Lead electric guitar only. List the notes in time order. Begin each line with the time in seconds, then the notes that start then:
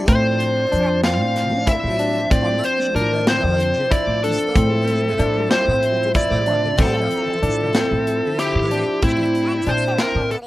0.09 C5
1.04 F5
1.69 E5
2.31 D5
2.64 C5
2.96 A#4
3.28 C5
3.91 D5
4.24 A4
5.51 C5
6.16 D5
6.80 A4
8.39 G4
9.04 E4
9.69 C5
10.00 A#4
10.31 A4